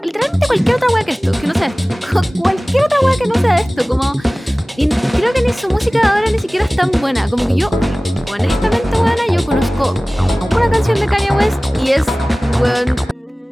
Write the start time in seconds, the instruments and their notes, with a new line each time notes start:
0.21 kick, closed hi-hat, tambourine
0.33 acid bass F#2, tambourine
0.43 acid bass F#1, closed hi-hat, tambourine
0.56 acid bass F#3, tambourine
0.66 acid bass F#2, snare, closed hi-hat, tambourine
0.78 kick, tambourine
0.88 acid bass F#2, closed hi-hat, tambourine
1.00 acid bass E3, kick, tambourine
1.11 closed hi-hat, tambourine
1.23 acid bass F#2, closed hi-hat, tambourine
1.33 acid bass F#1, snare, closed hi-hat, tambourine
1.45 acid bass F#3, snare, tambourine
1.55 acid bass F#2, snare, closed hi-hat, tambourine
1.67 snare, tambourine
1.78 acid bass F#2, closed hi-hat, tambourine
1.89 acid bass E3, snare, tambourine
2.01 closed hi-hat, tambourine
2.12 acid bass F#2, kick, tambourine
2.22 acid bass F#1, kick, closed hi-hat, tambourine
2.35 acid bass F#3, tambourine
2.45 acid bass F#2, snare, closed hi-hat, tambourine
2.57 snare, tambourine
2.68 acid bass F#2, closed hi-hat, tambourine
2.79 acid bass E3, kick, tambourine
2.90 open hi-hat, tambourine
3.02 acid bass F#2, tambourine
3.11 acid bass F#1, closed hi-hat, tambourine
3.24 acid bass F#3, tambourine
3.34 acid bass F#2, snare, closed hi-hat, tambourine
3.47 tambourine
3.57 acid bass C#2, closed hi-hat, tambourine
3.69 acid bass B2, tambourine
3.80 kick, closed hi-hat, tambourine
3.91 acid bass C#2, tambourine
4.02 acid bass C#2, closed hi-hat, tambourine
4.14 acid bass C#3, tambourine
4.24 acid bass C#2, snare, closed hi-hat, tambourine
4.36 kick, tambourine
4.46 acid bass C#2, closed hi-hat, tambourine
4.58 acid bass B2, kick, tambourine
4.69 closed hi-hat, tambourine
4.80 acid bass C#2, closed hi-hat, tambourine
4.91 acid bass C#2, snare, closed hi-hat, tambourine
4.97 snare, closed hi-hat
5.03 acid bass C#3, snare, closed hi-hat, tambourine
5.08 snare, closed hi-hat
5.13 acid bass C#2, snare, closed hi-hat, tambourine
5.25 snare, tambourine
5.35 acid bass C#2, closed hi-hat, tambourine
5.47 acid bass B2, snare, tambourine
5.57 closed hi-hat, tambourine
5.70 acid bass C#2, kick, tambourine
5.80 acid bass C#2, kick, closed hi-hat, tambourine
5.93 acid bass C#3, tambourine
6.03 acid bass C#2, snare, closed hi-hat, tambourine
6.14 snare, tambourine
6.26 acid bass C#2, closed hi-hat, tambourine
6.38 acid bass B2, kick, tambourine
6.48 open hi-hat, tambourine
6.60 acid bass C#2, tambourine
6.70 acid bass C#2, closed hi-hat, tambourine
6.82 acid bass C#3, tambourine
6.93 acid bass C#2, snare, closed hi-hat, tambourine
7.05 tambourine
7.15 acid bass C#2, closed hi-hat, tambourine
7.27 acid bass B2, tambourine
7.38 detuned saw bass F#1, kick, closed hi-hat, tambourine
7.49 acid bass F#2, tambourine
7.60 acid bass F#1, closed hi-hat, tambourine
7.72 detuned saw bass F#1, acid bass F#3, synth stab A3 C#4 E4 G#4, tambourine
7.82 acid bass F#2, snare, closed hi-hat, tambourine
7.94 kick, tambourine
8.05 acid bass F#2, closed hi-hat, tambourine
8.16 detuned saw bass E1, acid bass E3, kick, tambourine
8.27 closed hi-hat, tambourine
8.39 acid bass F#2, closed hi-hat, tambourine
8.49 acid bass F#1, detuned saw bass F#1, synth stab A3 C#4 E4 A4, snare, closed hi-hat, tambourine
8.62 detuned saw bass F#1, acid bass F#3, snare, tambourine
8.72 acid bass F#2, snare, closed hi-hat, tambourine
8.84 detuned saw bass F#1, snare, tambourine
8.94 detuned saw bass F#2, acid bass F#2, closed hi-hat, tambourine
9.06 detuned saw bass E2, acid bass E3, snare, tambourine
9.17 closed hi-hat, tambourine
9.29 acid bass F#2, kick, tambourine
9.38 acid bass F#1, kick, closed hi-hat, tambourine
9.51 detuned saw bass F#1, acid bass F#3, synth stab A3 C#4 E4 G#4, tambourine
9.62 acid bass F#2, snare, closed hi-hat, tambourine
9.74 snare, tambourine
9.84 acid bass F#2, closed hi-hat, tambourine
9.96 detuned saw bass E1, acid bass E3, kick, tambourine
10.07 open hi-hat, tambourine
10.18 detuned saw bass F#1, acid bass F#2, tambourine
10.29 acid bass F#1, detuned saw bass F#1, synth stab A3 C#4 E4 G#4, closed hi-hat, tambourine
10.41 detuned saw bass A1, acid bass F#3, tambourine
10.51 detuned saw bass A1, acid bass F#2, snare, closed hi-hat, tambourine
10.63 detuned saw bass E1, tambourine
10.73 detuned saw bass C#2, acid bass C#2, closed hi-hat, tambourine
10.85 detuned saw bass A#2, acid bass B2, tambourine
10.95 detuned saw bass C#2, kick, closed hi-hat, tambourine
11.07 acid bass C#2, tambourine
11.18 acid bass C#2, closed hi-hat, tambourine
11.30 detuned saw bass C#2, acid bass C#3, synth stab E3 G#3 B3 D#4, tambourine
11.40 acid bass C#2, snare, closed hi-hat, tambourine
11.53 kick, tambourine
11.63 acid bass C#2, closed hi-hat, tambourine
11.74 detuned saw bass B1, acid bass B2, kick, tambourine
11.86 closed hi-hat, tambourine
11.97 acid bass C#2, closed hi-hat, tambourine
12.07 detuned saw bass C#2, acid bass C#2, synth stab E3 G#3 B3 E4, snare, closed hi-hat, tambourine
12.19 detuned saw bass C#2, acid bass C#3, snare, tambourine
12.30 acid bass C#2, snare, closed hi-hat, tambourine
12.42 detuned saw bass C#2, snare, tambourine
12.52 acid bass C#2, detuned saw bass C#3, closed hi-hat, tambourine
12.64 detuned saw bass B2, acid bass B2, snare, tambourine
12.75 closed hi-hat, tambourine
12.87 acid bass C#2, kick, tambourine
12.97 acid bass C#2, kick, closed hi-hat, tambourine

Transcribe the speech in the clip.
literalmente cualquier otra wea que esto, que no sea esto. Cualquier otra wea que no sea esto. Como, y creo que ni su música de ahora ni siquiera es tan buena. Como que yo, honestamente, buena, yo conozco una canción de Kanye West y es, weón,